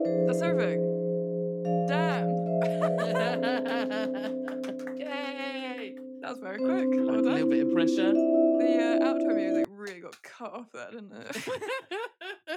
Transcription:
\new Staff \with { instrumentName = "Vibraphone" } { \time 4/4 \key c \major \tempo 4 = 74 << { <aes' c''>2 <d'' f''>4 <c'' e''>8 <b' d''>8 | <a' c''>2.~ <a' c''>8 r8 | c''4.~ c''16 d''16 e''4. d''8 | } \\ { <f d'>2 <f d' aes'>2 | <c' d'>1 | c'16 d'16 e'16 d'16 e'16 f'16 d'16 e'16 d'16 e'16 d'16 e'16 d'16 e'16 d'16 e'16 | } >> }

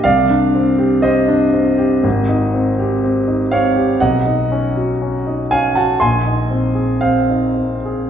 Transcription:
\new Staff \with { instrumentName = "Grand piano" } { \time 4/4 \key bes \dorian \tempo 4 = 60 << { <d'' f''>4 <c'' ees''>2 r8 <des'' f''>8 | <dis'' fis''>4. <f'' aes''>16 <fis'' a''>16 <aes'' c'''>4 <c'' f''>4 | } \\ { c,16 d'16 c'16 g'16 c'16 d'16 c'16 g'16 aes,,16 ees'16 c'16 g'16 c'16 ees'16 c'16 g'16 | b,,16 dis'16 cis'16 fis'16 cis'16 dis'16 cis'16 fis'16 bes,,16 ees'16 c'16 aes'16 c'16 ees'16 c'16 aes'16 | } >> }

